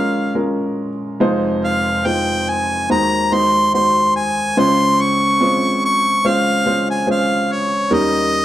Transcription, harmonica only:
0.00 0.35 F5 medium
1.64 2.08 F5 medium
2.06 2.50 G5 medium
2.49 2.90 G#5 medium
2.91 3.35 A#5 medium
3.33 3.74 C6 medium
3.74 4.12 C6 medium
4.16 4.60 G#5 medium
4.59 5.02 C6 medium
5.01 5.83 C#6 medium
5.85 6.29 C#6 medium
6.27 6.88 F5 medium
6.90 7.07 G#5 medium
7.11 7.53 F5 medium
7.52 7.95 C#5 medium
7.94 8.44 D#5 medium

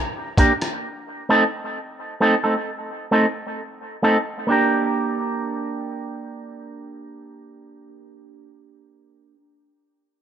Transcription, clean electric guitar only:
0.37 0.51 A#3 medium
0.37 0.51 D4 medium
0.37 0.52 G4 medium
0.37 0.52 A#4 medium
1.29 1.42 A3 medium
1.29 1.43 C4 medium
1.29 1.43 D#4 loud
1.29 1.43 A4 loud
2.20 2.34 A3 medium
2.20 2.34 C4 medium
2.20 2.34 D#4 medium
2.20 2.35 A4 medium
2.44 2.55 A3 soft
2.44 2.54 C4 medium
2.44 2.54 D#4 soft
2.44 2.54 A4 medium
3.11 3.25 A3 medium
3.11 3.25 C4 medium
3.11 3.25 D#4 medium
3.11 3.26 A4 medium
4.03 4.16 A3 medium
4.03 4.16 C4 medium
4.03 4.17 D#4 medium
4.03 4.17 A4 medium
4.47 9.34 A#3 medium
4.47 9.36 D4 medium
4.47 9.37 G4 medium
4.52 9.39 A#4 medium

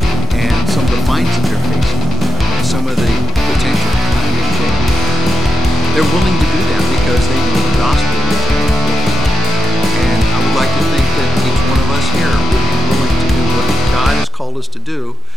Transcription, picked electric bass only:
0.03 0.12 E1 medium
0.12 0.21 E1 medium
0.22 muted picked electric bass stroke soft
0.32 0.40 E1 medium
0.41 0.49 E1 medium
0.50 0.59 A1 loud
0.60 0.69 E1 medium
0.70 0.79 E1 medium
0.80 0.87 E1 medium
0.87 0.97 E1 medium
0.99 1.06 E1 medium
1.06 1.16 E1 medium
1.18 1.27 E1 medium
1.27 1.36 A#1 loud
1.37 1.46 E1 medium
1.46 1.64 E1 medium
1.65 1.73 E1 medium
1.74 1.82 E1 medium
1.83 1.92 E1 loud
1.94 2.02 E1 medium
2.03 2.11 E1 medium
2.12 2.21 E1 medium
2.23 2.40 E1 medium
2.40 2.50 A1 medium
2.51 2.59 D2 loud
2.59 2.68 E1 medium
2.69 2.78 E1 medium
2.80 muted picked electric bass stroke soft
2.88 muted picked electric bass stroke soft
2.97 3.07 E1 medium
3.07 3.16 E1 medium
3.18 3.27 E1 medium
3.28 muted picked electric bass stroke soft
3.36 3.54 D2 medium
3.55 3.64 E1 loud
3.65 3.74 G1 medium
3.74 3.92 A1 loud
3.93 4.11 B1 loud
4.12 4.21 E1 loud
4.21 4.30 G1 medium
4.31 4.40 E1 loud
4.40 4.49 D2 medium
4.50 4.59 E1 medium
4.60 4.68 D2 loud
4.69 4.78 G1 loud
4.79 4.88 E1 medium
4.88 5.02 E1 loud
5.07 5.21 E1 loud
5.26 5.40 E1 loud
5.45 5.59 E1 medium
5.65 5.93 E1 loud
6.03 6.30 E1 loud
6.41 6.55 E1 loud
6.60 6.73 E1 medium
6.78 6.92 E1 loud
6.98 7.12 E1 loud
7.17 7.45 E1 loud
7.55 7.93 C2 loud
7.93 8.07 D2 medium
8.12 8.26 D2 medium
8.31 8.45 D2 medium
8.50 8.64 D2 medium
8.68 8.96 D2 loud
9.07 9.21 B1 loud
9.26 9.40 A1 loud
9.45 9.59 A1 loud
9.65 9.78 A1 medium
9.84 9.98 A1 loud
10.02 10.16 A1 loud
10.22 10.50 A1 medium
10.60 10.88 F#1 medium
10.99 11.13 E1 loud
11.18 11.32 E1 medium
11.37 11.51 E1 loud
11.56 11.70 E1 medium
11.76 12.04 E1 loud
12.13 12.41 E1 medium
12.52 12.66 E1 loud
12.70 12.85 E1 medium
12.90 13.04 E1 loud
13.10 13.24 E1 medium
13.30 13.58 E1 loud
13.67 13.95 E1 medium
14.06 14.20 D2 medium

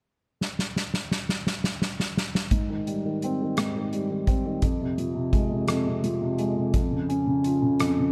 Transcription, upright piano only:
2.52 3.57 G#2 soft
2.69 3.03 D#3 soft
2.87 3.91 G3 soft
3.05 3.40 D#3 soft
3.24 4.26 C4 soft
3.42 3.74 D#3 soft
3.58 4.60 G#2 soft
3.76 4.08 D#3 soft
3.93 4.61 G3 soft
4.09 4.44 D#3 soft
4.27 4.62 C4 soft
4.46 4.63 D#3 soft
4.63 5.66 F2 medium
4.81 5.13 C3 soft
4.97 6.02 F3 soft
5.15 5.49 C3 soft
5.33 6.37 G#3 soft
5.51 5.84 C3 soft
5.68 6.71 F2 soft
5.86 6.20 C3 soft
6.04 6.72 F3 soft
6.21 6.55 C3 soft
6.39 6.73 G#3 soft
6.56 6.74 C3 soft
6.74 7.78 F2 medium
6.91 7.25 C#3 soft
7.09 8.12 C#4 soft
7.26 7.61 C#3 soft
7.44 8.12 F4 soft
7.62 7.97 C#3 soft
7.80 8.12 F2 soft
7.98 8.12 C#3 soft

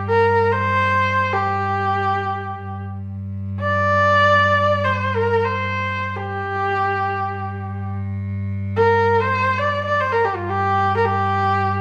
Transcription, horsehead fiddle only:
0.08 0.53 A#4 medium
0.52 1.34 C5 medium
1.33 2.81 G4 medium
3.60 4.86 D5 loud
4.84 5.17 C5 medium
5.15 5.46 A#4 medium
5.45 6.18 C5 medium
6.16 7.89 G4 medium
8.77 9.22 A#4 medium
9.20 9.60 C5 medium
9.58 9.84 D5 medium
9.85 10.02 D5 medium
10.00 10.14 C5 medium
10.12 10.26 A#4 medium
10.24 10.37 G4 medium
10.36 10.51 F4 medium
10.49 10.96 G4 medium
10.97 11.07 A#4 medium
11.05 11.81 G4 medium

